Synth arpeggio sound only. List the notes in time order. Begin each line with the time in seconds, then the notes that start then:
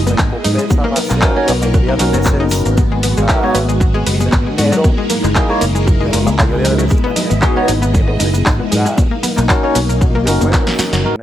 0.06 B3
0.19 D#4
0.33 B3
0.44 D#4
0.58 G#3
0.70 F#3
0.84 A#3
0.96 B3
1.10 A#3
1.22 F#3
1.36 A#3
1.48 B3
1.62 A#3
1.75 F#3
1.88 A#3
2.00 F#3
2.14 F#3
2.26 A#3
2.40 D#4
2.51 A#4
2.66 A#3
2.78 F#3
2.92 G#3
3.03 B3
3.17 G#3
3.29 F#3
3.43 G#3
3.55 B3
3.69 G#3
3.80 F#3
3.94 G#3
4.06 B3
4.20 G#3
4.32 B3
4.46 G#3
4.58 F#4
4.72 F#3
4.84 F#3
4.98 G#3
5.10 A#3
5.24 G#3
5.36 F#3
5.50 G#3
5.61 A#3
5.75 G#3
5.87 F#3
6.01 G#3
6.13 A#3
6.26 G#3
6.39 A#3
6.53 G#3
6.64 D#4
6.78 F#3
6.90 G#3
7.04 B3
7.16 D#4
7.30 B3
7.42 G#3
7.56 B3
7.68 D#4
7.82 B3
7.94 G#3
8.08 B3
8.20 D#4
8.34 B3
8.46 D#4
8.60 B3
8.71 G#4
8.85 G#3
8.97 F#3
9.11 A#3
9.23 B3
9.37 A#3
9.49 F#3
9.63 A#3
9.75 B3
9.89 A#3
10.01 F#3
10.15 A#3
10.27 B3
10.41 A#3
10.53 B3
10.67 A#3
10.79 F#4
10.93 F#3
11.05 F#3